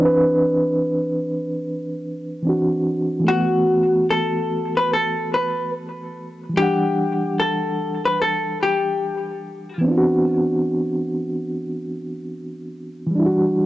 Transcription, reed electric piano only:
0.00 2.37 E3 medium
0.00 2.40 C4 medium
0.00 2.42 D4 medium
0.05 2.44 B4 medium
2.42 3.19 E3 medium
2.42 3.27 C4 soft
2.47 3.28 D4 soft
2.47 3.29 F#4 medium
3.20 6.48 E3 medium
3.24 6.50 A3 medium
3.29 6.52 B3 medium
3.33 6.54 F#4 medium
6.49 9.77 E3 medium
6.54 9.79 G3 medium
6.58 9.81 D4 medium
6.62 9.84 F#5 medium
9.78 13.05 E3 medium
9.78 13.07 B3 medium
9.84 13.09 C4 medium
9.84 13.10 D4 medium
9.91 9.95 F4 medium
9.97 13.15 F#4 medium
13.07 13.65 E3 medium
13.11 13.65 G3 medium
13.15 13.65 D4 medium
13.20 13.24 E4 medium
13.26 13.65 F#4 medium

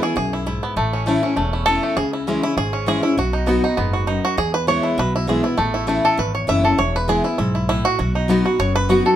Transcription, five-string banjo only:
0.03 0.15 G#4 medium
0.17 0.46 G#4 medium
0.33 0.47 E4 medium
0.47 0.93 E4 medium
0.63 0.77 B3 medium
0.77 1.06 A3 medium
0.93 1.22 C#4 medium
1.07 1.35 A3 medium
1.23 1.64 C#4 medium
1.36 1.80 A3 medium
1.53 1.94 E4 medium
1.66 1.97 A4 loud
1.83 1.97 A3 medium
1.97 2.13 G#4 loud
2.13 2.42 E4 medium
2.28 2.71 C#4 medium
2.43 2.57 E4 medium
2.58 2.87 G#4 loud
2.73 3.15 C#4 medium
2.88 3.03 G#4 loud
3.03 3.17 E4 medium
3.19 3.91 F#4 medium
3.33 3.63 D#4 medium
3.47 3.76 B3 medium
3.64 4.05 D#4 medium
3.77 4.21 B3 medium
3.93 4.23 F#4 medium
4.07 4.38 D#4 medium
4.25 4.38 F#4 medium
4.38 4.54 G#4 loud
4.54 4.68 B4 loud
4.68 4.99 C#5 loud
4.83 5.16 E4 medium
4.99 5.15 B4 loud
5.16 5.29 E4 medium
5.29 5.43 G#4 medium
5.44 5.74 E4 medium
5.58 5.87 A3 medium
5.74 6.16 E4 medium
5.88 6.31 A3 medium
6.05 6.19 A4 medium
6.19 6.34 B4 loud
6.35 6.48 C#5 medium
6.49 6.78 E5 loud
6.65 6.79 A4 medium
6.79 6.95 C#5 loud
6.96 7.10 B4 medium
7.09 7.52 G#4 loud
7.24 7.37 E4 medium
7.38 7.54 E4 medium
7.55 7.68 E4 medium
7.69 7.86 E4 medium
7.85 7.97 F#4 loud
7.99 8.42 F#4 medium
8.15 8.56 D#4 medium
8.30 9.09 B3 medium
8.46 8.87 F#4 medium
8.60 8.75 C#5 loud
8.76 9.15 B4 loud
8.90 9.15 F#4 medium
9.06 9.15 A4 medium

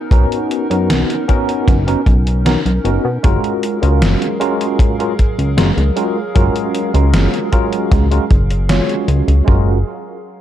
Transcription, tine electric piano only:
0.11 0.66 B3 medium
0.11 0.66 C#4 medium
0.11 0.66 D#4 medium
0.11 0.66 F#4 medium
0.11 0.66 A#4 loud
0.70 1.24 B3 medium
0.70 1.24 C#4 medium
0.70 1.24 D#4 medium
0.70 1.24 F#4 medium
0.70 1.25 A#4 medium
1.28 1.83 B3 loud
1.28 1.83 C#4 medium
1.28 1.83 D#4 medium
1.28 1.83 F#4 medium
1.28 1.83 A#4 loud
1.87 2.00 B3 medium
1.87 2.00 C#4 medium
1.87 2.00 D#4 medium
1.87 2.00 F#4 medium
1.87 2.00 A#4 medium
2.45 2.58 B3 medium
2.45 2.58 C#4 medium
2.45 2.59 D#4 medium
2.45 2.59 F#4 medium
2.45 2.59 A#4 loud
2.84 3.05 B3 medium
2.84 3.05 C#4 medium
2.84 3.05 D#4 medium
2.84 3.05 F#4 medium
2.84 3.06 A#4 loud
3.23 3.77 G#3 loud
3.23 3.78 C#4 medium
3.23 3.78 F4 medium
3.23 3.78 F#4 medium
3.23 3.78 A#4 loud
3.82 4.36 G#3 medium
3.82 4.36 C#4 medium
3.82 4.36 F4 medium
3.82 4.36 F#4 medium
3.82 4.36 A#4 medium
4.40 4.94 G#3 loud
4.40 4.94 C#4 medium
4.40 4.95 F4 medium
4.40 4.95 F#4 medium
4.40 4.95 A#4 loud
4.99 5.11 G#3 medium
4.99 5.12 C#4 medium
4.99 5.12 F4 medium
4.99 5.12 F#4 medium
4.99 5.12 A#4 medium
5.57 5.70 G#3 medium
5.57 5.70 C#4 medium
5.57 5.70 F4 medium
5.57 5.71 F#4 medium
5.57 5.71 A#4 loud
5.96 6.17 G#3 medium
5.96 6.17 C#4 medium
5.96 6.17 F4 medium
5.96 6.17 F#4 medium
5.96 6.17 A#4 medium
6.35 6.89 G#3 medium
6.35 6.89 C#4 medium
6.35 6.89 F4 medium
6.35 6.90 F#4 medium
6.35 6.90 A#4 loud
6.94 7.47 G#3 medium
6.94 7.48 C#4 medium
6.94 7.48 F4 medium
6.94 7.48 F#4 medium
6.94 7.48 A#4 medium
7.52 8.06 G#3 loud
7.52 8.06 C#4 medium
7.52 8.06 F4 medium
7.52 8.07 F#4 medium
7.52 8.07 A#4 loud
8.11 8.23 G#3 medium
8.11 8.23 C#4 medium
8.11 8.24 F4 medium
8.11 8.24 F#4 medium
8.11 8.24 A#4 medium
8.69 9.42 G#3 medium
8.69 9.42 C#4 medium
8.69 9.43 F4 medium
8.69 9.43 F#4 medium
8.69 9.43 C#5 medium
9.45 9.75 G#3 medium
9.45 9.76 C#4 medium
9.45 9.76 F4 medium
9.45 9.77 F#4 medium
9.49 9.77 A#4 medium

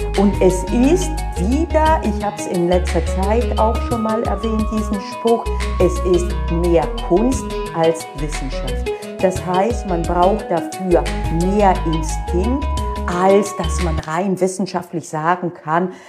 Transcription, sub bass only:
0.00 0.61 G#1 loud
0.68 1.30 G#1 medium
1.36 1.62 C#2 medium
1.70 1.88 C#2 medium
1.86 2.00 B1 medium
2.05 2.17 C#2 medium
2.73 3.06 C#2 loud
3.07 3.85 C#2 medium
4.43 4.61 B1 medium
4.59 4.73 F#1 medium
4.77 4.90 B1 medium
5.45 6.07 B1 medium
6.14 6.75 B1 medium
6.82 7.08 E1 medium
7.16 7.33 E1 loud
7.32 7.46 B1 loud
7.50 7.62 E1 medium
8.18 8.69 E1 loud
8.68 8.82 B1 loud
9.88 10.06 G#1 loud
10.04 10.18 F#1 medium
10.23 10.35 G#1 loud
10.91 11.53 G#1 medium
11.59 12.20 G#1 loud
12.28 12.53 C#2 medium
12.61 12.79 C#2 loud
12.77 12.91 B1 loud
12.95 13.08 C#2 loud
13.63 13.97 C#2 loud

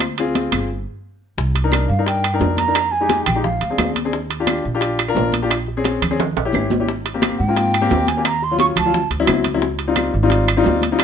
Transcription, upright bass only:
0.00 0.47 D2 medium
0.52 0.84 G1 medium
1.38 1.86 C2 medium
1.89 2.37 G2 medium
2.40 3.21 F2 medium
3.27 3.59 A#1 medium
3.61 3.77 D2 medium
3.78 4.59 D#2 medium
4.65 5.13 A#1 medium
5.17 5.97 A#1 medium
6.02 6.34 D#2 medium
6.36 6.52 A#1 medium
6.54 7.34 G#1 medium
7.40 7.88 G#2 medium
7.91 8.71 D#2 medium
8.77 9.09 D2 medium
9.10 9.27 D2 medium
9.28 10.08 C#2 medium
10.14 10.62 G#1 medium
10.66 11.04 D2 medium

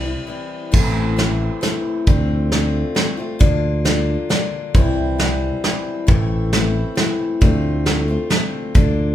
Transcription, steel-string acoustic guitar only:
0.05 0.26 G3 soft
0.05 0.27 C4 soft
0.05 0.28 E4 soft
0.27 0.71 E3 medium
0.27 0.72 G3 medium
0.27 0.72 C4 medium
0.27 0.72 E4 medium
0.72 1.17 A2 medium
0.72 1.15 E3 medium
0.72 1.17 A3 medium
0.72 1.18 C4 medium
0.72 1.18 E4 loud
1.17 1.60 E3 medium
1.17 1.61 A3 medium
1.17 1.61 C4 medium
1.17 1.62 E4 medium
1.61 2.06 E3 medium
1.61 2.06 A3 medium
1.61 2.06 C4 medium
1.61 2.08 E4 medium
2.07 2.51 D3 loud
2.07 2.51 A3 medium
2.07 2.52 C4 loud
2.07 2.54 F4 loud
2.52 2.94 D3 medium
2.52 2.95 A3 medium
2.52 2.95 C4 medium
2.52 2.97 F4 medium
2.95 3.18 D3 medium
2.95 3.19 A3 medium
2.95 3.17 C4 medium
2.95 3.16 F4 medium
3.17 3.40 A3 medium
3.17 3.40 C4 medium
3.17 3.40 F4 medium
3.39 3.84 D3 loud
3.39 3.84 A#3 loud
3.39 3.85 D4 loud
3.39 3.86 F4 loud
3.85 4.28 D3 medium
3.85 4.29 A#3 medium
3.85 4.30 D4 medium
3.85 4.31 F4 medium
4.29 4.75 D3 medium
4.29 4.75 A#3 medium
4.29 4.75 D4 medium
4.29 4.76 F4 medium
4.74 5.19 C3 medium
4.74 5.18 E3 medium
4.74 5.18 G3 medium
4.74 5.20 C4 loud
4.74 5.21 E4 loud
5.18 5.62 E3 medium
5.18 5.63 G3 medium
5.18 5.65 C4 medium
5.18 5.65 E4 medium
5.64 6.06 E3 medium
5.64 6.07 G3 medium
5.64 6.08 C4 medium
5.64 6.07 E4 medium
6.07 6.52 A2 medium
6.07 6.51 E3 medium
6.07 6.53 A3 loud
6.07 6.54 C4 medium
6.07 6.53 E4 loud
6.52 6.94 E3 medium
6.52 6.96 A3 medium
6.52 6.96 C4 medium
6.52 6.97 E4 medium
6.95 7.40 E3 medium
6.95 7.41 A3 medium
6.95 7.41 C4 medium
6.95 7.42 E4 medium
7.41 7.85 D3 medium
7.41 7.86 A3 medium
7.41 7.86 C4 loud
7.41 7.88 F4 loud
7.86 8.08 D3 medium
7.86 8.09 A3 medium
7.86 8.08 C4 medium
7.86 8.07 F4 medium
8.08 8.30 A3 soft
8.08 8.30 C4 medium
8.08 8.30 F4 medium
8.30 8.73 D3 medium
8.30 8.75 A3 medium
8.30 8.75 C4 medium
8.30 8.75 F4 medium
8.75 9.15 D3 loud
8.75 9.15 A#3 medium
8.75 9.15 D4 loud
8.75 9.15 F4 loud

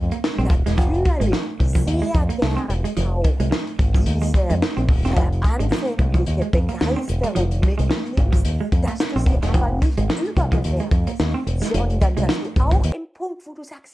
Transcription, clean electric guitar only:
0.12 0.19 A#3 medium
0.39 0.46 C4 medium
0.51 muted clean electric guitar stroke soft
0.66 0.73 G#3 medium
0.78 0.87 F3 medium
1.05 muted clean electric guitar stroke soft
1.20 1.27 G#3 medium
1.32 1.41 F3 medium
1.60 muted clean electric guitar stroke soft
1.75 1.82 F3 medium
2.02 2.09 G#3 medium
2.14 muted clean electric guitar stroke soft
2.29 2.37 A#3 medium
2.57 2.64 C4 medium
2.69 muted clean electric guitar stroke soft
2.84 2.92 G#3 medium
2.97 3.06 F3 medium
3.24 muted clean electric guitar stroke soft
3.40 3.47 G#3 medium
3.51 3.60 F3 medium
3.79 muted clean electric guitar stroke soft
3.95 4.02 F3 medium
4.22 4.29 G#3 medium
4.34 muted clean electric guitar stroke soft
4.50 4.57 G#3 medium
4.77 4.84 C4 medium
4.90 muted clean electric guitar stroke soft
5.05 5.12 C4 medium
5.17 5.26 F3 medium
5.44 muted clean electric guitar stroke soft
5.59 5.66 G#3 medium
5.71 5.80 F3 medium
5.99 muted clean electric guitar stroke soft
6.15 6.21 F3 medium
6.42 6.49 G#3 medium
6.54 muted clean electric guitar stroke soft
6.69 6.76 A#3 medium
6.96 7.03 C4 medium
7.08 muted clean electric guitar stroke soft
7.23 7.30 G#3 medium
7.35 7.44 F3 loud
7.62 muted clean electric guitar stroke medium
7.78 7.85 G#3 medium
7.90 7.99 F3 medium
8.17 muted clean electric guitar stroke soft
8.32 8.40 F3 medium
8.61 8.67 G#3 medium
8.73 muted clean electric guitar stroke soft
8.88 8.95 A#3 medium
9.16 9.23 C4 medium
9.27 muted clean electric guitar stroke soft
9.43 9.50 G#3 medium
9.55 9.64 F3 medium
9.83 muted clean electric guitar stroke soft
9.98 10.05 G#3 medium
10.10 10.18 F3 medium
10.38 muted clean electric guitar stroke soft
10.53 10.60 F3 medium
10.80 10.87 G#3 medium
10.92 muted clean electric guitar stroke soft
11.07 11.14 A#3 medium
11.34 11.41 C4 medium
11.47 muted clean electric guitar stroke soft
11.62 11.69 G#3 medium
11.74 11.83 F3 medium
12.01 muted clean electric guitar stroke soft
12.17 12.24 G#3 medium
12.29 12.38 F3 medium
12.56 muted clean electric guitar stroke soft
12.72 12.79 F3 medium

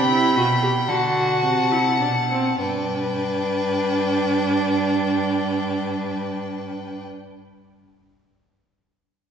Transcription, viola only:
0.00 0.11 D4 medium
0.12 0.36 E4 medium
0.37 0.45 F#4 medium
0.63 0.71 G4 medium
0.89 1.73 F#4 medium
1.72 2.00 E4 medium
2.01 2.09 D4 medium
2.30 2.60 C4 medium
2.61 7.03 D4 medium

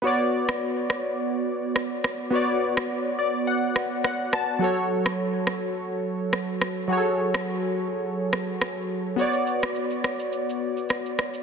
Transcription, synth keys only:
0.02 2.28 B3 medium
0.02 2.28 F#4 medium
0.02 2.29 C#5 medium
0.07 2.30 D5 medium
2.30 4.56 B3 medium
2.30 4.57 F#4 medium
2.30 4.58 C#5 medium
2.35 3.17 D5 medium
3.19 3.45 D5 medium
3.47 4.00 F#5 medium
4.04 4.31 F#5 medium
4.33 4.59 A5 medium
4.59 6.85 F#3 medium
4.59 6.86 F#4 medium
4.59 6.86 A4 medium
4.64 6.87 C#5 medium
6.88 9.13 F#3 medium
6.88 9.14 F#4 medium
6.88 6.98 G#4 medium
6.93 9.16 C#5 medium
6.97 9.18 A4 medium
9.16 11.42 B3 medium
9.16 11.42 F#4 medium
9.16 11.42 C#5 medium
9.21 11.42 D5 medium

